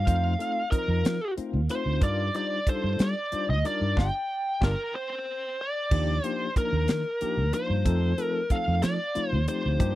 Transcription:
0.00 0.68 F5 medium
0.06 0.34 F2 medium
0.06 0.33 A3 medium
0.06 0.33 C4 medium
0.06 0.33 D#4 medium
0.06 0.33 F4 medium
0.06 0.33 C5 medium
0.06 kick medium
0.06 closed hi-hat medium
0.39 0.62 A3 medium
0.39 0.62 C4 medium
0.39 0.62 D#4 medium
0.39 0.62 F4 medium
0.39 0.62 A4 medium
0.39 closed hi-hat medium
0.71 1.17 F3 medium
0.71 1.17 C4 medium
0.71 1.17 D#4 soft
0.71 1.17 F4 soft
0.71 1.33 A#4 medium
0.71 1.17 D#5 medium
0.71 kick medium
0.71 closed hi-hat medium
0.88 1.01 F2 medium
1.05 1.18 F3 medium
1.05 snare loud
1.05 closed hi-hat medium
1.37 1.60 A3 medium
1.37 1.59 C4 medium
1.37 1.60 D#4 medium
1.37 1.59 F4 medium
1.37 1.60 C5 medium
1.37 muted fretless electric bass stroke soft
1.37 closed hi-hat medium
1.53 1.67 D#2 medium
1.69 2.02 A3 medium
1.69 2.02 C4 medium
1.69 2.00 D#4 medium
1.69 2.00 F4 medium
1.69 2.02 C5 medium
1.69 2.04 C5 medium
1.69 closed hi-hat medium
1.86 1.99 D2 medium
2.01 2.28 G2 medium
2.01 2.27 G3 medium
2.01 2.27 D4 medium
2.01 2.28 D#4 medium
2.01 2.28 F4 medium
2.01 2.28 A#4 medium
2.01 2.35 D5 medium
2.01 kick medium
2.01 closed hi-hat medium
2.34 2.57 G3 medium
2.34 2.57 D4 medium
2.34 2.57 D#4 medium
2.34 2.57 F4 medium
2.34 2.57 C5 medium
2.34 2.69 D5 medium
2.34 closed hi-hat medium
2.67 3.12 G3 medium
2.67 3.12 D4 medium
2.67 3.12 D#4 medium
2.67 3.12 F4 medium
2.67 3.12 A4 medium
2.67 3.02 C5 medium
2.67 kick medium
2.67 closed hi-hat medium
2.84 2.97 G2 medium
2.99 3.13 G3 medium
2.99 3.46 D5 medium
2.99 snare medium
2.99 closed hi-hat medium
3.32 3.54 G3 medium
3.32 3.54 D4 medium
3.32 3.54 D#4 medium
3.32 3.55 F4 medium
3.32 3.55 C5 medium
3.32 muted fretless electric bass stroke soft
3.32 closed hi-hat medium
3.49 3.62 D2 medium
3.49 3.64 D#5 medium
3.65 3.97 G3 medium
3.65 3.95 D4 medium
3.65 3.97 D#4 medium
3.65 3.96 F4 medium
3.65 3.97 A#4 medium
3.65 3.99 D5 medium
3.65 closed hi-hat medium
3.81 3.94 G2 medium
3.96 4.09 G1 medium
3.96 4.07 D4 medium
3.96 4.07 F4 medium
3.96 4.07 G4 medium
3.96 5.56 G5 medium
3.96 kick medium
3.96 snare medium
4.61 4.74 G1 medium
4.61 4.72 D4 medium
4.61 4.72 F4 medium
4.61 4.72 G4 medium
4.61 4.93 A#4 medium
4.61 kick medium
4.61 snare medium
4.96 5.62 C5 medium
5.61 6.26 D5 medium
5.91 6.18 D#2 medium
5.91 6.18 F3 medium
5.91 6.17 A#3 medium
5.91 6.18 D4 medium
5.91 6.18 D#4 medium
5.91 6.18 G4 medium
5.91 kick medium
5.91 crash medium
6.24 6.46 F3 medium
6.24 6.46 A#3 medium
6.24 6.47 D4 medium
6.24 6.46 D#4 medium
6.24 6.46 G4 medium
6.24 6.53 C5 medium
6.24 closed hi-hat medium
6.56 7.01 F3 medium
6.56 7.01 A#3 medium
6.56 7.02 D4 medium
6.56 7.01 D#4 medium
6.56 7.02 A#4 medium
6.56 7.54 A#4 medium
6.56 kick medium
6.56 closed hi-hat medium
6.72 6.86 D#2 medium
6.88 7.03 D#3 medium
6.88 snare loud
6.88 closed hi-hat medium
7.21 7.44 F3 medium
7.21 7.44 A#3 medium
7.21 7.44 D4 medium
7.21 7.44 D#4 soft
7.21 7.44 G4 medium
7.21 muted fretless electric bass stroke soft
7.21 closed hi-hat medium
7.37 7.51 D2 medium
7.53 7.84 F3 medium
7.53 7.86 A#3 medium
7.53 7.86 D4 medium
7.53 7.84 D#4 medium
7.53 7.86 F4 medium
7.53 8.25 C5 medium
7.53 closed hi-hat medium
7.70 7.83 G2 medium
7.85 8.12 F2 medium
7.85 8.11 F3 medium
7.85 8.12 A3 medium
7.85 8.12 C4 medium
7.85 8.12 D#4 medium
7.85 8.12 A4 medium
7.85 kick loud
7.85 closed hi-hat medium
8.18 8.40 F3 medium
8.18 8.41 A3 medium
8.18 8.41 C4 medium
8.18 8.41 D#4 medium
8.18 8.41 A4 medium
8.18 closed hi-hat medium
8.25 8.54 A#4 medium
8.50 8.95 F3 medium
8.50 8.95 A3 medium
8.50 8.95 C4 medium
8.50 8.95 D#4 medium
8.50 8.95 A4 medium
8.50 8.83 F5 medium
8.50 kick medium
8.50 closed hi-hat medium
8.68 8.81 F2 medium
8.82 8.97 F3 medium
8.82 9.29 D5 medium
8.82 snare medium
8.82 closed hi-hat medium
9.15 9.38 F3 medium
9.15 9.38 A3 medium
9.15 9.38 C4 soft
9.15 9.38 D#4 medium
9.15 9.38 F4 medium
9.15 muted fretless electric bass stroke soft
9.15 closed hi-hat medium
9.29 9.46 D#2 medium
9.29 9.44 C5 medium
9.48 9.78 F3 medium
9.48 9.80 A3 medium
9.48 9.81 C4 medium
9.48 9.78 D#4 medium
9.48 9.78 G4 medium
9.48 9.95 C5 medium
9.48 closed hi-hat medium
9.66 9.78 D2 medium
9.79 9.95 G2 medium
9.79 9.95 F3 medium
9.79 9.95 A#3 medium
9.79 9.95 D4 medium
9.79 9.95 D#4 medium
9.79 9.95 G4 medium
9.79 kick loud
9.79 closed hi-hat medium

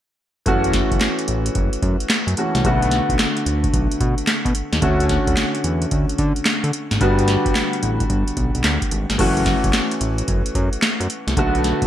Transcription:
0.46 0.83 F#1 medium
0.46 2.33 E3 medium
0.46 2.33 A3 medium
0.46 2.34 C#4 medium
0.46 2.34 F#4 medium
0.46 kick medium
0.46 closed hi-hat medium
0.64 closed hi-hat soft
0.73 kick medium
0.73 snare medium
0.73 closed hi-hat medium
0.91 0.99 F#1 medium
0.91 kick medium
0.91 closed hi-hat medium
1.01 snare loud
1.01 clap medium
1.01 closed hi-hat medium
1.19 closed hi-hat medium
1.28 1.50 A1 medium
1.28 closed hi-hat medium
1.46 closed hi-hat medium
1.55 1.70 F#1 loud
1.55 kick medium
1.55 closed hi-hat medium
1.73 closed hi-hat medium
1.82 1.97 F#2 loud
1.82 kick medium
1.82 closed hi-hat medium
2.00 closed hi-hat medium
2.10 snare loud
2.10 clap loud
2.10 closed hi-hat medium
2.27 2.35 F#2 loud
2.27 closed hi-hat medium
2.37 2.64 E3 medium
2.37 2.63 A3 soft
2.37 2.65 C#4 medium
2.37 2.65 F#4 medium
2.37 closed hi-hat medium
2.55 2.63 C2 loud
2.55 snare medium
2.55 closed hi-hat medium
2.64 3.01 B1 loud
2.64 2.73 C#3 medium
2.64 4.79 A3 medium
2.64 4.79 B3 medium
2.64 4.79 F#4 medium
2.64 kick medium
2.64 closed hi-hat medium
2.70 4.80 D3 medium
2.82 closed hi-hat soft
2.91 snare medium
2.91 closed hi-hat medium
3.09 3.17 B1 medium
3.09 kick medium
3.09 closed hi-hat medium
3.19 snare loud
3.19 clap medium
3.19 closed hi-hat medium
3.37 closed hi-hat medium
3.46 3.68 D2 medium
3.46 closed hi-hat medium
3.64 kick medium
3.64 closed hi-hat medium
3.74 3.88 B1 loud
3.74 kick medium
3.74 closed hi-hat medium
3.91 closed hi-hat medium
4.00 4.15 B2 loud
4.00 kick medium
4.00 closed hi-hat medium
4.18 closed hi-hat medium
4.27 snare loud
4.27 clap loud
4.27 closed hi-hat medium
4.45 4.53 B2 loud
4.45 kick medium
4.45 closed hi-hat medium
4.55 closed hi-hat medium
4.72 4.80 D#2 loud
4.72 snare medium
4.72 closed hi-hat medium
4.81 5.19 D2 loud
4.81 6.96 D3 medium
4.81 6.96 A3 medium
4.81 6.97 C#4 medium
4.81 6.97 F#4 medium
4.81 kick medium
4.81 closed hi-hat medium
5.00 closed hi-hat medium
5.09 kick medium
5.09 snare medium
5.09 closed hi-hat medium
5.27 5.35 D2 medium
5.27 kick medium
5.27 closed hi-hat medium
5.37 snare loud
5.37 clap medium
5.37 closed hi-hat medium
5.55 closed hi-hat medium
5.64 5.86 E2 medium
5.64 closed hi-hat medium
5.82 closed hi-hat medium
5.91 6.06 D2 loud
5.91 kick loud
5.91 closed hi-hat medium
6.09 closed hi-hat medium
6.18 6.33 D3 loud
6.18 kick medium
6.18 closed hi-hat medium
6.36 closed hi-hat soft
6.46 snare loud
6.46 clap loud
6.46 closed hi-hat medium
6.64 6.71 D3 loud
6.64 closed hi-hat medium
6.73 closed hi-hat medium
6.91 6.99 G#1 medium
6.91 snare medium
6.91 closed hi-hat medium
7.00 7.37 G1 loud
7.00 9.14 D3 medium
7.00 9.15 G3 medium
7.00 9.15 B3 medium
7.00 9.16 F#4 medium
7.00 kick medium
7.00 closed hi-hat medium
7.19 closed hi-hat soft
7.28 snare medium
7.28 closed hi-hat medium
7.46 7.53 G1 medium
7.46 kick medium
7.46 closed hi-hat medium
7.55 snare loud
7.55 clap loud
7.55 closed hi-hat medium
7.73 closed hi-hat medium
7.83 8.05 A1 loud
7.83 closed hi-hat medium
8.00 kick medium
8.00 closed hi-hat medium
8.10 8.24 G1 medium
8.10 kick loud
8.10 closed hi-hat medium
8.28 closed hi-hat medium
8.37 8.51 B1 medium
8.37 kick medium
8.37 closed hi-hat medium
8.55 8.63 B1 medium
8.55 closed hi-hat medium
8.64 8.79 D2 loud
8.64 snare loud
8.64 clap loud
8.64 closed hi-hat medium
8.82 kick medium
8.82 closed hi-hat medium
8.91 9.06 G#1 medium
8.91 closed hi-hat medium
9.10 9.17 G1 medium
9.10 snare medium
9.10 closed hi-hat medium
9.18 9.55 F#1 loud
9.18 11.33 E3 medium
9.18 11.33 A3 medium
9.18 11.33 C#4 medium
9.18 11.34 F#4 medium
9.18 kick medium
9.18 closed hi-hat medium
9.18 crash medium
9.37 closed hi-hat soft
9.46 kick medium
9.46 snare medium
9.46 closed hi-hat medium
9.64 9.72 F#1 medium
9.64 kick medium
9.64 closed hi-hat medium
9.73 snare loud
9.73 clap medium
9.73 closed hi-hat medium
9.91 closed hi-hat medium
10.01 10.23 A1 medium
10.01 closed hi-hat medium
10.18 closed hi-hat medium
10.28 10.43 F#1 loud
10.28 kick medium
10.28 closed hi-hat medium
10.46 closed hi-hat medium
10.55 10.70 F#2 loud
10.55 kick medium
10.55 closed hi-hat medium
10.73 closed hi-hat medium
10.82 snare loud
10.82 clap loud
10.82 closed hi-hat medium
11.00 11.08 F#2 loud
11.00 closed hi-hat medium
11.10 closed hi-hat medium
11.27 11.35 C2 loud
11.27 snare medium
11.27 closed hi-hat medium
11.37 11.73 B1 loud
11.37 11.87 D3 medium
11.37 11.87 A3 medium
11.37 11.87 B3 medium
11.37 11.87 F#4 medium
11.37 kick loud
11.37 closed hi-hat medium
11.55 closed hi-hat medium
11.64 snare medium
11.64 closed hi-hat medium
11.82 11.87 B1 medium
11.82 kick medium
11.82 closed hi-hat medium

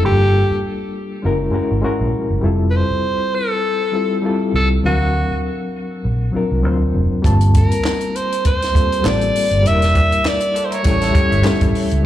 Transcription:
0.02 0.43 G1 medium
0.02 1.10 G3 medium
0.02 1.10 A#3 medium
0.02 1.11 D4 medium
0.02 1.11 F4 medium
0.02 0.61 G4 loud
0.06 1.12 A4 medium
0.51 muted fingered electric bass stroke soft
1.22 1.50 F#1 medium
1.22 1.50 G#3 medium
1.22 1.50 C#4 medium
1.22 1.51 E4 medium
1.22 1.51 F#4 medium
1.22 1.52 A#4 loud
1.51 1.79 G#3 medium
1.51 1.80 C#4 medium
1.51 1.81 E4 medium
1.51 1.81 F#4 medium
1.51 muted fingered electric bass stroke soft
1.55 1.81 A#4 medium
1.71 1.82 G#1 medium
1.82 2.36 G#3 medium
1.82 2.37 C#4 medium
1.82 2.37 E4 medium
1.82 2.38 F#4 medium
1.82 2.38 A#4 medium
1.82 muted fingered electric bass stroke soft
2.01 2.12 A#1 medium
2.30 2.42 F#1 medium
2.42 2.82 F1 medium
2.42 3.50 G3 medium
2.42 3.50 C4 medium
2.42 3.51 E4 medium
2.42 3.51 F4 medium
2.46 3.52 A4 loud
2.70 2.78 B4 medium
2.76 3.36 C5 medium
2.91 muted fingered electric bass stroke soft
3.35 4.25 A4 medium
3.92 4.20 G3 medium
3.92 4.20 C4 medium
3.92 4.21 E4 medium
3.92 4.21 F4 medium
3.92 4.22 A4 medium
4.22 4.77 G3 medium
4.22 4.77 C4 medium
4.22 4.78 E4 medium
4.22 4.78 F4 medium
4.22 4.79 A4 medium
4.54 4.79 C2 medium
4.54 4.68 A4 medium
4.83 5.23 D2 medium
4.83 5.90 F#3 medium
4.83 5.91 C4 medium
4.83 5.91 D4 medium
4.83 5.41 F#4 loud
4.83 5.92 A#4 medium
4.83 5.92 F5 medium
5.31 muted fingered electric bass stroke soft
6.05 6.30 A#1 medium
6.32 6.60 F#3 medium
6.32 6.61 C4 medium
6.32 6.61 D4 medium
6.32 6.61 F4 medium
6.32 muted fingered electric bass stroke soft
6.36 6.62 A#4 medium
6.51 6.65 C2 medium
6.62 6.90 D2 medium
6.62 7.17 F#3 medium
6.62 7.17 C4 medium
6.62 7.18 D4 medium
6.62 7.18 F4 medium
6.66 7.19 C5 medium
6.94 7.08 F1 medium
7.22 7.63 G1 loud
7.22 8.30 G3 medium
7.22 8.30 A#3 medium
7.22 8.31 C4 medium
7.22 8.31 F4 medium
7.22 8.32 A5 medium
7.22 kick loud
7.22 closed hi-hat medium
7.41 closed hi-hat soft
7.54 8.17 A#4 medium
7.54 kick medium
7.54 closed hi-hat medium
7.71 muted fingered electric bass stroke soft
7.71 closed hi-hat medium
7.84 snare loud
7.84 clap medium
8.01 closed hi-hat medium
8.16 8.45 C5 medium
8.16 closed hi-hat medium
8.32 closed hi-hat medium
8.45 9.08 C5 medium
8.45 kick medium
8.45 closed hi-hat medium
8.62 snare soft
8.62 closed hi-hat soft
8.72 9.00 G3 medium
8.72 9.01 A#3 medium
8.72 9.01 C4 medium
8.72 9.01 F4 medium
8.72 9.02 A4 medium
8.72 kick loud
8.72 closed hi-hat medium
8.92 closed hi-hat soft
9.02 9.30 A1 medium
9.02 9.57 G3 medium
9.02 9.57 A#3 medium
9.02 9.58 C4 medium
9.02 9.58 F4 medium
9.02 9.58 A4 medium
9.02 snare loud
9.02 clap medium
9.07 9.69 D5 loud
9.21 closed hi-hat medium
9.36 open hi-hat medium
9.51 9.65 G1 medium
9.51 closed hi-hat soft
9.62 10.04 E1 loud
9.62 10.70 G3 medium
9.62 10.71 A#3 medium
9.62 10.71 D4 medium
9.62 10.72 E4 medium
9.62 closed hi-hat medium
9.67 10.72 A#4 medium
9.67 10.29 E5 loud
9.82 snare soft
9.82 closed hi-hat soft
9.95 kick medium
9.95 closed hi-hat medium
10.12 muted fingered electric bass stroke soft
10.12 closed hi-hat soft
10.25 10.66 D5 medium
10.25 snare loud
10.25 clap medium
10.40 closed hi-hat medium
10.54 10.70 A4 soft
10.54 10.70 D5 medium
10.54 closed hi-hat medium
10.65 10.75 C5 medium
10.70 10.84 E4 medium
10.70 10.84 A#4 medium
10.70 11.76 C#5 medium
10.70 closed hi-hat soft
10.83 11.10 A1 loud
10.83 11.11 G3 medium
10.83 11.11 A3 medium
10.83 11.12 C#4 medium
10.83 11.12 E4 medium
10.83 11.00 G4 medium
10.83 11.00 C#5 medium
10.83 kick medium
10.83 closed hi-hat medium
10.87 11.13 A4 medium
11.01 11.14 E4 medium
11.01 11.14 A4 medium
11.01 snare soft
11.01 closed hi-hat soft
11.12 11.40 G3 medium
11.12 11.41 A3 medium
11.12 11.41 C#4 medium
11.12 11.30 C#4 medium
11.12 11.42 E4 medium
11.12 11.30 G4 medium
11.12 kick medium
11.12 closed hi-hat medium
11.16 11.42 A4 medium
11.30 11.43 G1 medium
11.30 12.01 A3 medium
11.30 12.01 E4 medium
11.30 closed hi-hat soft
11.43 11.97 G3 medium
11.43 11.98 A3 medium
11.43 11.98 C#4 medium
11.43 11.99 E4 medium
11.43 11.99 A4 loud
11.43 snare loud
11.43 clap medium
11.61 11.73 A1 medium
11.61 kick medium
11.61 closed hi-hat soft
11.75 open hi-hat medium
11.91 12.03 C#2 medium
11.91 closed hi-hat soft

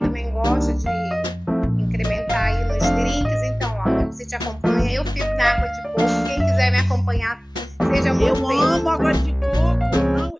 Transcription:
0.04 0.79 C2 loud
0.04 brush sweep soft
0.04 kick soft
0.44 0.67 D#3 medium
0.44 0.67 G3 medium
0.44 0.67 A#3 soft
0.44 0.68 D4 medium
0.44 snare medium
0.44 hi-hat pedal medium
0.84 1.45 F2 medium
0.84 1.10 F5 medium
0.84 brush sweep soft
0.84 kick soft
1.11 1.19 D#5 medium
1.24 snare medium
1.24 hi-hat pedal medium
1.47 1.61 F3 medium
1.47 1.61 A3 medium
1.47 1.61 C4 soft
1.47 1.61 E4 medium
1.47 muted upright bass stroke soft
1.63 2.12 A#1 medium
1.63 brush sweep soft
1.63 kick soft
2.03 2.28 D#5 medium
2.03 snare medium
2.03 hi-hat pedal medium
2.15 2.27 C2 medium
2.27 2.40 A1 medium
2.27 2.65 F5 medium
2.27 snare medium
2.27 ride medium
2.40 3.16 F1 medium
2.40 brush sweep soft
2.70 2.82 D5 medium
2.80 3.04 F3 medium
2.80 3.04 A3 medium
2.80 3.04 C4 medium
2.80 3.05 D4 medium
2.80 2.83 E5 medium
2.80 snare medium
2.80 hi-hat pedal medium
2.84 3.20 F5 loud
3.07 snare soft
3.21 3.96 A1 medium
3.21 brush sweep soft
3.21 kick soft
3.25 3.48 D#5 medium
3.61 snare medium
3.61 hi-hat pedal soft
3.85 3.98 F#3 medium
3.85 3.99 A3 medium
3.85 3.99 C4 medium
3.85 3.99 E4 medium
4.00 4.61 D2 medium
4.00 brush sweep soft
4.00 kick soft
4.40 snare medium
4.40 hi-hat pedal medium
4.64 4.77 F3 medium
4.64 4.77 A3 medium
4.64 4.78 A#3 medium
4.64 4.78 F4 medium
4.64 muted upright bass stroke soft
4.64 snare soft
4.79 5.54 G1 medium
4.79 brush sweep medium
4.79 kick soft
5.05 snare soft
5.19 5.44 D#5 medium
5.19 snare medium
5.19 hi-hat pedal medium
5.44 5.81 F5 loud
5.44 snare soft
5.58 6.33 D2 medium
5.58 brush sweep soft
5.58 kick soft
5.84 5.98 D5 medium
5.97 6.20 F3 medium
5.97 6.20 A3 medium
5.97 6.20 A#3 medium
5.97 6.20 D4 medium
5.97 6.36 F5 medium
5.97 snare medium
5.97 hi-hat pedal soft
6.24 snare soft
6.37 7.12 F#2 medium
6.37 6.54 E5 medium
6.37 brush sweep soft
6.37 kick soft
6.77 snare medium
6.77 hi-hat pedal medium
7.16 7.91 C#2 medium
7.16 brush sweep soft
7.16 kick soft
7.55 snare medium
7.55 hi-hat pedal medium
7.80 8.31 F2 medium
7.80 8.32 E3 medium
7.80 8.32 G3 medium
7.80 8.32 A3 medium
7.80 8.32 C4 medium
7.80 snare soft
7.95 8.19 F2 medium
7.95 brush sweep soft
7.95 kick soft
7.95 snare soft
8.20 8.57 A4 medium
8.20 muted upright bass stroke soft
8.20 kick soft
8.34 8.72 E2 medium
8.34 kick soft
8.34 snare medium
8.34 hi-hat pedal medium
8.58 8.72 E3 medium
8.58 8.72 G3 soft
8.58 8.72 A3 soft
8.58 8.73 C4 medium
8.58 snare soft
8.62 8.75 C5 medium
8.73 9.12 D2 medium
8.73 9.00 A4 medium
8.73 brush sweep soft
8.73 kick soft
8.73 snare soft
8.99 9.12 E3 medium
8.99 9.12 G3 medium
8.99 9.12 A3 medium
8.99 9.13 C4 medium
9.13 9.52 C2 medium
9.13 kick soft
9.13 snare medium
9.13 hi-hat pedal medium
9.42 9.77 C#5 medium
9.53 9.91 A#1 medium
9.53 brush sweep soft
9.53 kick soft
9.53 snare soft
9.81 9.93 F5 medium
9.92 10.30 C#2 medium
9.92 10.16 C#3 medium
9.92 10.16 F3 medium
9.92 10.16 G#3 medium
9.92 10.16 C4 medium
9.92 10.19 C#5 medium
9.92 kick soft
9.92 snare medium
9.92 hi-hat pedal medium
10.17 snare soft

